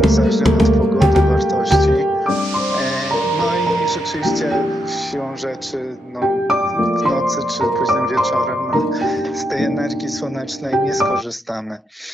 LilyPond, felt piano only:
<<
  \new Staff \with { instrumentName = "Felt piano" } { \time 4/4 \key bes \major \tempo 4 = 107 <g a bes>8 r16 <g a bes>16 <g a bes>8 r16 <g' g''>16 <g' g''>8 r8 <g' g''>8 r8 | <d'' d'''>8 <c'' c'''>4 <bes' bes''>8 <bes' bes''>8 <bes' bes''>4 <g' g''>8 | <g' g''>2 r4 <g' g''>8 <d'' d'''>8~ | <d'' d'''>8 <c'' c'''>4 <bes' bes''>8 <d'' d'''>8 <c'' c'''>4 <bes' bes''>8 |
<g' g''>2 r4 <g' g''>8 <d'' d'''>8 | }
  \new Staff \with { instrumentName = "Felt piano" } { \time 4/4 \key bes \major r1 | <g c' d'>8 r2. <e bes d'>8~ | <e bes d'>4 r2. | <f a bes>4. r2 <ees bes d'>8 |
r4 <ees bes d'>8 r2 r8 | }
>>